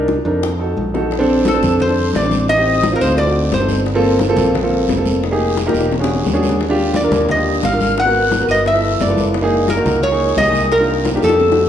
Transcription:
Already playing: C2 D4 D#4 A#4
0.08 high bongo, high conga
0.25 F2 D4 D#4 A#4, high bongo
0.42 high bongo, high conga
0.59 D#4 F#4 A4, high conga
0.77 A#1, high conga
0.94 D#4 F#4 A4, low bongo, high conga
1.11 high bongo, high conga, long guiro
1.19 C4 D4 A4
1.29 high conga
1.45 A4 A5, high bongo, high conga, short guiro
1.53 C4 D4 A4
1.63 F2, high conga, low conga, short guiro
1.80 C5 C6, high bongo, high conga, low conga, long guiro
1.88 C4 D4 A4
1.96 high conga
2.13 A1 D5 D6, high bongo, low bongo, high conga, short guiro
2.23 C4 D4 C5
2.31 high conga, short guiro
2.48 D#5 D#6, high bongo, high conga, long guiro
2.57 C4 D#4 G4
2.67 high bongo
2.83 high bongo, high conga, short guiro
2.92 C4 D#4 F4 A#4
2.97 A#5 C6
3.01 D2 C5, high bongo, short guiro
3.17 D5 D6, high bongo, high conga, long guiro
3.26 C4 D#4 F#4
3.35 high bongo, high conga
3.52 G1 C5 C6, high bongo, low bongo, high conga, short guiro
3.60 C4 D#4 A4
3.69 high conga, short guiro
3.86 high bongo, long guiro
3.94 A#3 C4 F4 A4
4.03 high conga
4.19 high bongo, high conga, short guiro
4.29 A#3 C4 F4 A4
4.37 A#1, high conga, low conga, short guiro
4.55 high bongo, high conga, low conga, long guiro
4.63 A#3 C4 F4 A4
4.71 high conga
4.88 F1, high bongo, low bongo, high conga, short guiro
4.96 A#3 C4 F4 A4
5.06 high conga, short guiro
5.23 high bongo, high conga, long guiro
5.31 A#3 D#4 G4 G#4
5.40 high bongo, high conga
5.57 high bongo, high conga, short guiro
5.66 A#3 D#4 G4 A#4, high bongo
5.74 E1, short guiro
5.81 high bongo
5.91 low bongo, high conga, long guiro
5.99 C#4 D4 F#4 G#4
6.04 low bongo
6.09 high conga
6.15 low bongo
6.25 D#2, low bongo, high conga, short guiro
6.33 C#4 D4 F#4 G#4
6.43 high conga, short guiro
6.49 low bongo
6.60 high bongo, high conga, long guiro
6.69 D4 F4 G4
6.77 high conga
6.94 D5 D6, high bongo, high conga, short guiro
7.03 D4 F4 A#4
7.11 D#2, high conga, low conga, short guiro
7.29 D#5 D#6, high bongo, high conga, low conga, long guiro
7.36 D4 F4 G4
7.45 high conga
7.63 G#1 F5 F6, high bongo, low bongo, high conga, short guiro
7.72 D4 F4 A#4
7.80 high conga, short guiro
7.97 F#5 F#6, high bongo, high conga, long guiro
8.05 B3 F#4 A#4
8.15 high bongo, high conga
8.31 high bongo, high conga, short guiro
8.40 B3 F#4 A#4
8.48 G1 D#5 D#6, high bongo, short guiro
8.66 E5 E6, high bongo, high conga, long guiro
8.74 B3 E4 F4 A4
8.83 high bongo, high conga
9.00 F#1 D5 D6, high bongo, low bongo, high conga, short guiro
9.08 B3 E4 F4 A4
9.17 high conga, short guiro
9.34 high bongo, high conga, long guiro
9.42 A#3 D#4 G#4
9.52 high conga
9.68 A#4 A#5, high bongo, high conga, short guiro
9.76 A#3 D#4 F#4
9.86 C#2, high conga, low conga, short guiro
10.03 C#5 C#6, high bongo, high conga, long guiro
10.11 A#3 D#4 G#4
10.20 high conga
10.37 C2 D#5 D#6, high bongo, low bongo, high conga, short guiro
10.45 A#3 D#4 G#4
10.53 high conga, short guiro
10.72 A#4 A#5, high bongo, long guiro
10.79 A#3 D4 D#4 F4
10.88 high bongo
11.05 high bongo, high conga, short guiro
11.14 A#3 D4 D#4 G4, high bongo
11.22 F2 A4 A5, short guiro
11.29 high bongo
11.40 low bongo, high conga, long guiro
11.48 A3 D#4 F#4
11.52 high bongo
11.57 high conga

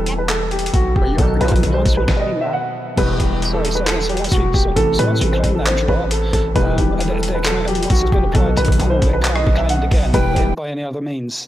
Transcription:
Already playing: E1 B2 E3 G3 E4 G4 A4
0.06 closed hi-hat
0.18 B4
0.29 A4, clap, closed hi-hat
0.51 G4, closed hi-hat
0.59 closed hi-hat
0.66 closed hi-hat
0.74 B1 F#4, kick, closed hi-hat
0.96 E1 G4, kick
1.17 B1 B2 D#3 F#3 D#4 F#4 A4, kick, closed hi-hat
1.41 B1 B4, closed hi-hat
1.48 B1, kick, closed hi-hat
1.56 closed hi-hat
1.63 B1, closed hi-hat
1.74 C5
1.85 B1, kick, closed hi-hat
1.97 B4
2.08 kick, snare
2.19 D#5
2.41 E5
2.53 F#5
2.96 E1 B2 E3 G3 E4 G4 B4, kick, closed hi-hat, crash
3.20 E1 G4, kick, closed hi-hat
3.42 closed hi-hat
3.54 A4
3.65 closed hi-hat
3.75 B4
3.87 A4, clap, closed hi-hat
4.09 G4, closed hi-hat
4.17 closed hi-hat
4.24 closed hi-hat
4.31 E1 F#4, kick, closed hi-hat
4.54 E1 G4, kick
4.75 A1 C3 E3 A3 E4 A4, kick, closed hi-hat
4.99 A2 B4, closed hi-hat
5.21 A1, closed hi-hat
5.32 C5
5.44 A1, kick, closed hi-hat
5.55 A4
5.66 C5, clap, closed hi-hat
5.88 A1 B4, kick
6.11 A4, closed hi-hat
6.33 A1 A4, kick, closed hi-hat
6.54 E1 B2 E3 G3 E4 G4 B4, kick, closed hi-hat
6.78 E1 G4, kick, closed hi-hat
7.00 closed hi-hat
7.11 A4
7.23 closed hi-hat
7.35 B4
7.45 A4, clap, closed hi-hat
7.68 G4, closed hi-hat
7.75 closed hi-hat
7.83 closed hi-hat
7.90 B1 F#4, kick, closed hi-hat
8.12 E1 G4, kick
8.33 B1 B2 D#3 F#3 D#4 F#4 A4, kick, closed hi-hat
8.57 B1 B4, closed hi-hat
8.65 B1, kick, closed hi-hat
8.72 closed hi-hat
8.80 B1, closed hi-hat
8.90 C5
9.02 B1, kick, closed hi-hat
9.14 B4
9.24 clap, closed hi-hat
9.36 D#5, cross-stick
9.47 B1, kick
9.57 E5
9.69 F#5, closed hi-hat
9.91 B1, kick, open hi-hat
10.13 E1 B2 E3 G3 E4 G4 B4 G5, kick, closed hi-hat
10.36 E1 G4, kick, closed hi-hat

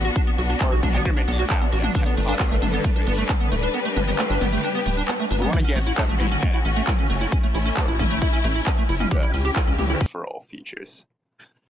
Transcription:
Already playing: B3 D4 F#4
0.05 F#4, closed hi-hat
0.16 D4, kick, closed hi-hat, ride
0.27 B3, closed hi-hat
0.38 B1 F#4, open hi-hat, ride
0.49 D4, closed hi-hat
0.61 B3, kick, clap, closed hi-hat, ride
0.72 B1 F#4, closed hi-hat
0.83 B1 D4, kick, open hi-hat, mid tom, ride
0.94 B3, closed hi-hat
1.05 F#4, kick, closed hi-hat, ride
1.17 D4
1.28 B1 B3, open hi-hat, ride
1.39 F#4, closed hi-hat
1.50 D4, kick, clap, closed hi-hat, ride
1.61 B3
1.72 A1 F#4, open hi-hat, ride
1.84 D4, closed hi-hat, mid tom
1.95 G3 D4 A4 B4, kick, closed hi-hat, ride
2.06 B3, closed hi-hat
2.17 G1 A3, open hi-hat, ride
2.28 D4, closed hi-hat
2.40 B3, kick, clap, closed hi-hat, ride
2.51 G1 A3, closed hi-hat
2.62 G1 D4, open hi-hat, mid tom, ride
2.73 B3, closed hi-hat
2.84 A3, kick, closed hi-hat, ride
2.96 D4
3.07 G1 B3, open hi-hat, ride
3.18 A3, closed hi-hat
3.29 D4, kick, clap, closed hi-hat, mid tom, ride
3.40 B3
3.51 D1 A3, open hi-hat, ride
3.63 D4, closed hi-hat
3.74 B3 G4, closed hi-hat, ride
3.85 A3, closed hi-hat
3.96 G1 D4, open hi-hat, mid tom, ride
4.07 B3, closed hi-hat
4.19 A3, clap, closed hi-hat, ride
4.30 G1 D4, closed hi-hat
4.41 G1 B3, open hi-hat, mid tom, ride
4.52 A3, closed hi-hat
4.63 D4, closed hi-hat, ride
4.75 B3, closed hi-hat
4.86 D1 A3, open hi-hat, ride
4.97 D4, closed hi-hat
5.08 B3, clap, closed hi-hat, ride
5.19 A3, closed hi-hat
5.31 G1 D4, open hi-hat, ride
5.42 B3, closed hi-hat, mid tom
5.53 A3 C#4 E4 F#4, kick, closed hi-hat, ride
5.64 C#4, closed hi-hat
5.75 A1 A3, open hi-hat, ride
5.87 E4, closed hi-hat
5.98 C#4, kick, clap, closed hi-hat, ride
6.09 A1 A3, closed hi-hat
6.20 A1 E4, open hi-hat, mid tom, ride
6.31 C#4, closed hi-hat
6.43 A3, kick, closed hi-hat, ride
6.54 E4
6.65 A1 C#4, open hi-hat, ride
6.76 A3, closed hi-hat
6.87 E4, kick, clap, closed hi-hat, mid tom, ride
6.99 C#4
7.10 F#1 A3, open hi-hat, ride
7.21 E4, closed hi-hat
7.32 C#4 E4, kick, closed hi-hat, ride
7.43 A3, closed hi-hat
7.54 A1 E4, open hi-hat, ride
7.66 C#4, closed hi-hat
7.77 A3, kick, clap, closed hi-hat
7.88 A1 E4, closed hi-hat
7.99 A1 C#4, kick, open hi-hat, mid tom, ride
8.11 A3, closed hi-hat
8.22 E4, kick, closed hi-hat, ride
8.33 C#4
8.44 A1 A3, open hi-hat, ride
8.55 E4, closed hi-hat
8.67 C#4, kick, clap, closed hi-hat, ride
8.78 A3
8.89 F#1 E4, open hi-hat, ride
9.00 C#4, closed hi-hat, mid tom
9.11 C#3 C#4 E4 G4, kick, closed hi-hat, ride
9.22 E4, closed hi-hat
9.34 C#2 C#4, open hi-hat, ride
9.45 G4, closed hi-hat
9.56 E4, kick, clap, closed hi-hat, ride
9.67 C#2 C#4, closed hi-hat
9.78 C#2 G4, open hi-hat, mid tom, ride
9.90 E4, closed hi-hat
10.01 C#4, kick, closed hi-hat, ride

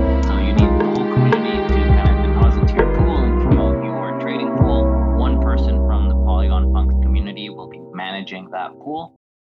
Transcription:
Already playing: C#3 A#3 C4 E4 C#5
0.07 C#2
0.22 B1, closed hi-hat
0.56 C2 D#3 G#3 D#4 G4, kick, closed hi-hat
0.62 F4
0.80 cross-stick
0.95 C3, closed hi-hat
1.16 C3
1.32 cross-stick, closed hi-hat
1.53 C2
1.69 C2, closed hi-hat
1.90 kick
2.05 kick, closed hi-hat
2.42 kick, closed hi-hat
2.63 kick
2.77 G1 G3 B3 D#4 F4 A#4 B4, cross-stick, closed hi-hat
2.99 B1, kick
3.15 B1, closed hi-hat
3.45 C3
3.50 C2 A#3 C#4 E4, kick, snare
3.54 E4
3.58 C#5
4.55 C3
4.59 C2 A#3, kick, crash
4.63 E4
4.68 C#5

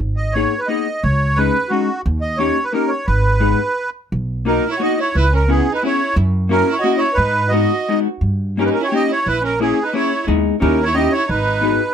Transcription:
0.00 G#1
0.17 D#5
0.32 A#3 B3 D#4 C#5
0.37 G#4
0.58 B4
0.67 A#3 B3 D#4 G#4 D#5
1.03 C#2 C#5
1.36 G#3 C#4 D#4 G#4 B4
1.69 G#3 C#4 D#4 F#4 G#4
2.06 D#2
2.21 D#5
2.37 A#3 C#4 D#4 G4 C#5
2.64 B4
2.72 A#3 C#4 D#4 G4 A#4
2.88 C#5
3.06 G#1 B4
3.40 G#3 B3 D#4 G#4
4.12 B1
4.45 A#3 B3 D#4 F#4 A#4
4.68 E4 C#5
4.79 A#3 B3 D#4 F#4 D#5
4.99 E4 C#5
5.15 C#2 E4 B4
5.33 C#4 A#4
5.48 B3 C#4 E4 G#4
5.72 D#4 B4
5.83 B3 C#4 E4 G#4 C#5
6.16 F#2
6.49 A#3 C#4 E4 F#4 A#4
6.69 E4 C#5
6.80 A#3 F#4 D#5
6.85 C#4 E4 F#4
6.97 E4 C#5
7.13 D#4 B4
7.18 G#2
7.48 G#3 B3 F#4 D#5
7.53 D#4 F#4
7.89 G#3 B3 D#4 F#4
8.21 G2
8.57 A#3 C#4 D#4 G4 A#4
8.65 B4
8.70 C#4 A#4
8.81 E4 C#5
8.90 A#3 C#4 D#4 G4
8.95 D#5
9.08 E4 C#5
9.26 A#1 E4 B4
9.44 C#4 A#4
9.60 A#3 C#4 E4 G#4
9.82 D#4 B4
9.93 A#3 C#4 E4 G#4 C#5
10.27 D#2 G#3 B3 D#4 G#4
10.60 D#2 C#4 D#4 E4 G4 A#4
10.83 E4 C#5
10.94 C#4 D#4 E4 G4 D#5
11.12 C#5
11.16 E4
11.29 G#1 D#4 B4
11.61 B3 D#4 F#4 G#4

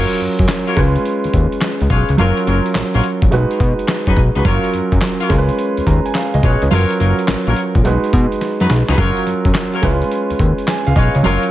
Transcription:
Already playing: F#3 C#4 F4 F#4 A#4 C#5
0.11 closed hi-hat
0.21 F#2, closed hi-hat
0.39 F#2, kick, closed hi-hat
0.48 snare, clap, closed hi-hat
0.67 F4 F#4 A#4 C#5, closed hi-hat
0.76 C#2 G#3 C#4 F4 B4, kick, snare, closed hi-hat
0.95 closed hi-hat
1.05 closed hi-hat
1.24 D#2, closed hi-hat
1.33 D#2, kick, closed hi-hat
1.52 closed hi-hat
1.61 snare, clap, closed hi-hat
1.80 C#2, closed hi-hat
1.90 B1 F4 G#4 B4 C#5, kick, closed hi-hat
2.09 C#2, closed hi-hat
2.17 F#1 F#3 C#4 F4 F#4 A#4 C#5, closed hi-hat
2.37 closed hi-hat
2.46 F#1 F4 F#4 A#4 C#5, closed hi-hat
2.66 closed hi-hat
2.75 A#1, snare, clap, closed hi-hat
2.94 A#1 F4 F#4 A#4 C#5, closed hi-hat
3.03 closed hi-hat
3.22 A#1, kick, closed hi-hat
3.31 B1 G#3 D#4 F#4 B4, closed hi-hat
3.51 closed hi-hat
3.60 B2, kick, closed hi-hat
3.79 closed hi-hat
3.88 snare, clap, closed hi-hat
4.07 F#2 D#4 F#4 G#4 B4, kick, closed hi-hat
4.17 B1, kick, closed hi-hat
4.35 C#2 D#4 F#4 G#4 B4, closed hi-hat
4.44 F#1 F#3 C#4 F4 F#4 A#4 C#5, kick, closed hi-hat
4.64 closed hi-hat
4.74 F#2, closed hi-hat
4.92 F#2, kick, closed hi-hat
5.01 snare, clap, closed hi-hat
5.20 F4 F#4 A#4 C#5, closed hi-hat
5.29 C#2 G#3 C#4 F4 A#4, kick, snare, closed hi-hat
5.38 B4
5.49 closed hi-hat
5.58 closed hi-hat
5.77 D#2, closed hi-hat
5.87 D#2 A#5, kick, closed hi-hat
6.06 G#5, closed hi-hat
6.15 F5, snare, clap, closed hi-hat
6.34 C#2 D#5, closed hi-hat
6.43 B1 F4 G#4 B4 C#5, kick, closed hi-hat
6.62 C#2 B4, closed hi-hat
6.71 F#1 F#3 C#4 F4 F#4 A#4 C#5, closed hi-hat
6.90 closed hi-hat
7.00 F#1 F4 F#4 A#4 C#5, closed hi-hat
7.19 closed hi-hat
7.28 A#1, snare, clap, closed hi-hat
7.47 A#1 F4 F#4 A#4 C#5, closed hi-hat
7.56 closed hi-hat
7.75 A#1, kick, closed hi-hat
7.84 B1 G#3 D#4 F#4 B4, closed hi-hat
8.04 closed hi-hat
8.13 B2, kick, closed hi-hat
8.32 closed hi-hat
8.41 snare, closed hi-hat
8.60 F#2 D#4 F#4 G#4 B4, closed hi-hat
8.70 B1, snare, closed hi-hat
8.88 C#2 D#4 F#4 G#4 B4, snare, closed hi-hat
8.97 F#3 C#4 F4 F#4 A#4 C#5, kick, closed hi-hat
9.17 closed hi-hat
9.27 F#2, closed hi-hat
9.45 F#2, kick, closed hi-hat
9.55 snare, clap, closed hi-hat
9.73 F4 F#4 A#4 C#5, closed hi-hat
9.82 C#2 G#3 C#4 E4 B4, kick, snare, closed hi-hat
9.90 F4
10.02 closed hi-hat
10.11 closed hi-hat
10.30 D#2, closed hi-hat
10.39 D#2, kick, closed hi-hat
10.58 closed hi-hat
10.68 G#5, snare, clap, closed hi-hat
10.87 C#2 F5, closed hi-hat
10.96 B1 F4 G#4 B4 C#5 D#5, kick, closed hi-hat
11.15 C#2 C#5, closed hi-hat
11.23 F#1 F#3 C#4 F4 F#4 A#4 C#5, closed hi-hat
11.43 closed hi-hat

